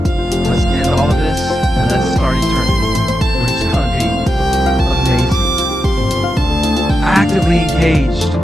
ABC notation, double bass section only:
X:1
M:4/4
L:1/16
Q:1/4=114
K:F
V:1 name="Double bass section" clef=bass
F,,,8- F,,,2 z3 C,, C,, z | A,,,6- A,,, z4 E,,, E,,,3 z | C,,8- C,,2 z3 B,,, G,,, z | D,,6- D,, z3 C,,2 z F,,2 z |]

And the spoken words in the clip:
Let's end all of this, and let's start eternity where it's going to be amazing. Actively engaged.